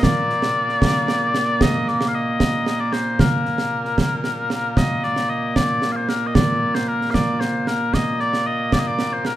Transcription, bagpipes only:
Already playing: A#2 A#3
0.04 D5
1.62 D#5
1.88 D5
2.08 F5
2.14 D#5
2.80 D5
2.93 C5
3.20 A#4
4.77 D#5
5.04 D5
5.29 D#5
5.56 D5
5.92 F5
5.96 C5
6.09 A#4
6.27 D#5
6.35 D5
6.75 C5
6.88 A#4
7.11 D5 F5
7.40 C5
7.67 A#4
7.94 D#5
8.20 D5
8.46 D#5
8.73 D5
8.79 D#5
8.87 D5
9.13 C5
9.26 A#4

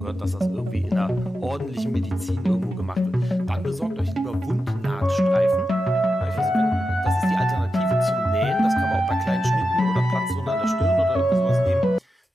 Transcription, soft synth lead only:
5.01 C#5
5.69 E5
6.38 F#5
7.06 A5
7.74 E5
8.42 G5
9.11 A5
9.79 B5
10.47 E5
11.15 C#5
11.83 B4

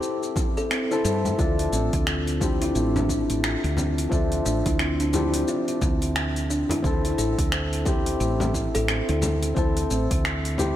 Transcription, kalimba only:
Already playing: C4
0.37 E4
0.57 A4
0.71 C4
0.91 E4
1.05 A4
1.39 F4
1.73 C4
2.42 D4
2.62 E4
2.76 C4
2.96 D4
3.10 E4
3.44 F4
3.78 C4
4.46 D4
4.66 E4
4.80 C4
5.01 D4
5.14 E4
5.48 F4
5.82 C4
6.50 D4
6.71 E4
6.84 C4
7.05 E4
7.18 A4
7.52 C5
7.86 C4
8.55 E4
8.75 A4
8.89 C4
9.09 E4
9.23 A4
9.57 C5
9.91 C4
10.59 E4

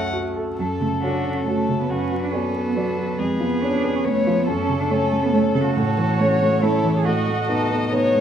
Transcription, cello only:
Already playing: F#4
0.59 F#3
0.81 A3
1.03 D4
1.37 C#4
1.46 A3
1.80 B3
1.90 C#4
2.22 D4
2.32 C#4
2.66 B3
2.76 F#3
3.18 G#3
3.40 B3
3.63 D4
3.96 C#4
4.06 A3
4.40 B3
4.48 C#4
4.81 D4
4.92 C#4
5.24 B3
5.34 A3
5.55 A4
5.66 F#4
6.63 E4
6.97 G#4
7.05 F#4

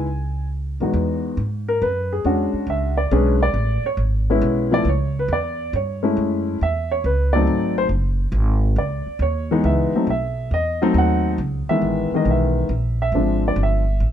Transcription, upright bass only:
Already playing: C#2
0.80 B2
0.94 E2
1.37 G#2
1.82 F#2
2.25 E2
2.53 muted upright bass stroke
2.67 C#2
3.11 B1
3.54 A1
3.84 muted upright bass stroke
3.97 G#1
4.42 B1
4.85 C#2
5.28 E2
5.73 G2
6.17 F#2
6.61 E2
7.04 C#2
7.47 G#1
7.89 F#1
8.32 G#1
8.76 C#2
9.06 muted upright bass stroke
9.19 D#2
9.64 C#2
9.92 muted upright bass stroke
10.07 B1
10.51 E2
10.94 D#2
11.38 C#2
11.68 muted upright bass stroke
11.82 A1
12.11 muted upright bass stroke
12.25 B1
12.69 A#1
13.12 G#1
13.56 G1
14.00 A1

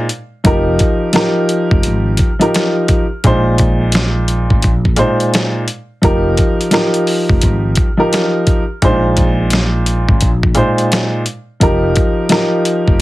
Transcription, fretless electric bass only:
0.45 F1
1.72 F1
1.85 G#1
3.25 A#1
4.51 G#1
4.65 A#1
6.04 F1
7.30 F1
7.44 G#1
8.83 A#1
10.09 G#1
10.23 A#1
11.62 F1
12.88 F1

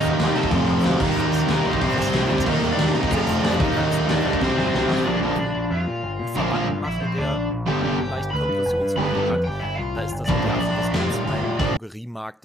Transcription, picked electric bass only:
0.03 D#2
0.19 D#2
0.35 C3
0.51 F1
0.67 F1
0.83 D2
1.00 D#2
1.16 D#2
1.32 D#2
1.49 D#2
1.66 D#2
1.81 C2
1.98 G1
2.13 C2
2.29 D2
2.47 D#2
2.62 D#2
2.79 D#2
2.94 C3
3.11 F1
3.27 F1
3.44 F1
3.60 D#2
3.77 D#2
3.93 D#2
4.08 D#2
4.25 D#2
4.41 C2
4.58 G1
4.74 C2
4.90 A1
5.07 A#1
5.22 A#1
5.38 A#1
5.54 A#1
5.70 F2
5.87 A#2
6.03 G1
6.19 A#2
6.36 A#1
6.53 A#1
6.68 G2
6.86 A#1
7.02 A#1
7.18 D2
7.35 A#1
7.51 A#1
7.67 G1
7.83 G1
8.00 G1
8.17 G1
8.33 D2
8.49 G2
8.65 F1
8.81 G2
8.97 G1
9.13 G1
9.29 F2
9.46 G1
9.62 G1
9.79 C2
9.96 G1
10.12 G1
10.29 A#1
10.45 A#1
10.61 A#1
10.78 A#1
10.93 F2
11.10 A#2
11.26 G1
11.43 A#2
11.60 A#1

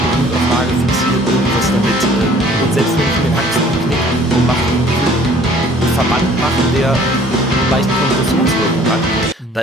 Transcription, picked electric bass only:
0.13 B1
0.30 E1
0.50 E1
0.69 E1
0.88 C2
1.06 C2
1.25 C2
1.45 C2
1.64 C2
2.01 C2
2.21 C3
2.40 A1
2.58 A1
2.77 A1
2.97 A1
3.16 E2
3.35 A1
3.54 A1
3.73 A1
3.92 E1
4.12 E1
4.30 E1
4.49 E1
4.68 E1
5.06 E1
5.25 E2
5.44 E1
5.63 E1
5.81 E1
6.00 E1
6.19 B1
6.38 E1
6.57 E1
6.76 B1
6.95 C2
7.14 C2
7.33 C2
7.52 C2
7.71 C2
8.09 C2
8.28 C3
8.47 A1
8.64 A1
8.82 A1
9.04 A1

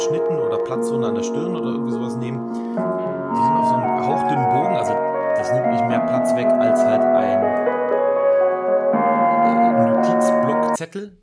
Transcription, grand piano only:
Already playing: F#2 F4 G#4
0.16 G#4
0.46 F4
0.75 A#3
1.05 G#4
1.34 F4
1.63 A#3
1.92 G#4
2.22 F4
2.50 A#3
2.77 F#2
3.05 C#3
3.31 A#3
3.58 D#4
3.85 F#4
4.11 C#5
4.36 A#4
4.62 D#5
4.87 A#4
5.14 C#5
5.39 F#4
5.65 A#3
5.90 E2
6.16 B2
6.42 G#3
6.67 B3
6.93 F#4
7.18 C#5
7.42 G#4
7.66 B4
7.91 G#4
8.16 C#5
8.41 F#4
8.67 G#3
8.93 D#2
9.19 A#2
9.45 A#3
9.72 D#4
9.97 F#4
10.24 C#5
10.52 A#4

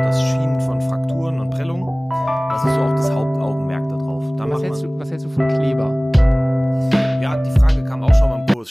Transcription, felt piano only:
0.64 F5
0.71 E5
1.09 D5
1.48 E5
1.82 A5
1.87 G5
2.21 D#5
2.26 E5
3.04 D5
4.45 A4
6.93 E5
7.32 D5
8.10 E5

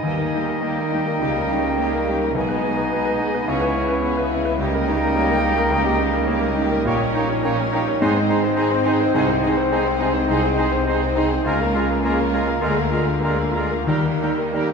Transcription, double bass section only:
0.05 D#2
1.20 C#2
2.36 B1
3.48 C#2
6.88 A#1
8.01 G#1
9.15 C2
11.46 C#2
12.64 D2
13.89 D#2

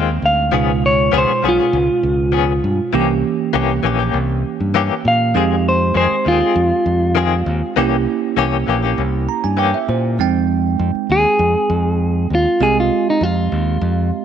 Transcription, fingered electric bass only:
Already playing: D#2
0.22 D2
0.53 C#2
1.13 C#2
1.29 muted fingered electric bass stroke
1.44 B1
1.73 C#2
2.03 C#2
2.64 G2
2.93 C2
3.54 C2
3.83 A#1
4.14 C2
4.60 G2
5.05 A#2
5.35 F2
5.95 F2
6.11 muted fingered electric bass stroke
6.26 D#2
6.56 F2
6.86 F2
7.46 D#2
7.77 C2
8.37 C2
8.68 A#1
8.98 C2
9.44 G2
9.89 A#2
10.19 F2
10.79 F2
10.95 muted fingered electric bass stroke
11.09 D#2
11.39 F2
11.70 F2
12.30 D#2
12.60 C2
13.21 F2
13.52 D#2
13.81 F2

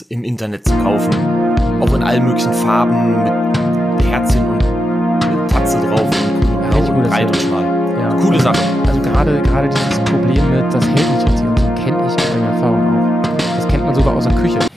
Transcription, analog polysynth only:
0.67 F3 A#3 D#4 F4
5.51 F3 G#3 C#4 F4
10.36 F3 A#3 D#4 F4

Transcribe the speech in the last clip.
im Internet zu kaufen, auch in allen möglichen Farben mit Herzchen und Tatze drauf und grün und Ja, blau und gut, breit und schmal. Ja, Coole also, Sache. Also gerade gerade dieses Problem mit, das hält nicht richtig und so kenne ich aus eigener Erfahrung auch. Das kennt man sogar aus der Küche